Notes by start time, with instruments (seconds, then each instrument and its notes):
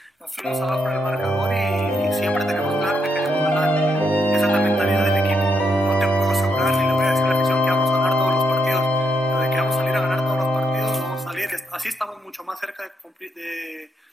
0.42 bassoon C3, pipe organ C4 G4 C5, violin F5
0.46 pipe organ C3
0.70 violin D#5
0.93 violin D5
1.05 violin D#5
1.14 bassoon G2, pipe organ D4 G4 B4, violin G5
1.18 pipe organ G2
1.63 violin F5
1.85 bassoon G#2, pipe organ C4 G#4 C5, violin D#5
1.89 pipe organ G#2
2.12 violin G#5
2.36 violin F5
2.54 pipe organ D4 F4 C5, violin G5
2.59 pipe organ D3, bassoon D3
2.83 violin G#5
3.05 violin A#5
3.19 violin G#5
3.24 pipe organ C4 G4 C5
3.29 pipe organ D#3, bassoon D#3, violin G5
3.52 violin F5
3.76 violin D#5
3.87 violin G5
3.94 pipe organ G#3 C4 F4, violin A#5
3.99 pipe organ G#2 C5, bassoon G#2
4.49 violin G#5
4.72 pipe organ D#4 G4 C5, violin G5
4.77 pipe organ G2, bassoon G2
5.31 violin A#5
5.56 pipe organ F4 G4 D5, violin B5
5.60 bassoon G2, pipe organ G2
6.53 pipe organ C3, bassoon C3, violin C6
6.60 pipe organ C4
6.67 pipe organ D#4
6.74 pipe organ G4
6.80 pipe organ C5
6.88 pipe organ G5